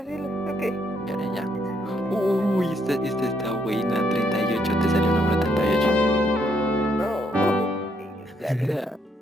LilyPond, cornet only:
\new Staff \with { instrumentName = "Cornet" } { \time 6/8 \key g \major \tempo 4. = 66 d''4. b'4 b'8 | c''4. g'4. | d''4. b'4. | c''4. a'4. |
g'8 r2 r8 | }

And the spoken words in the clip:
a decirle. Ok. Ya, ya. Uy, esta, esta está buena. 38, te salió un número 38. No.